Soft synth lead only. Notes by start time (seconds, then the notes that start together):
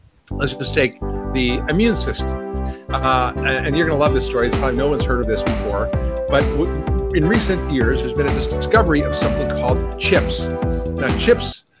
4.06 G4
4.76 A4
5.00 B4
5.23 D5
5.93 C5
6.40 A4
6.64 G4
7.81 A4
8.51 B4
8.75 C5
8.98 D5
9.69 G4
10.15 B4
10.39 B4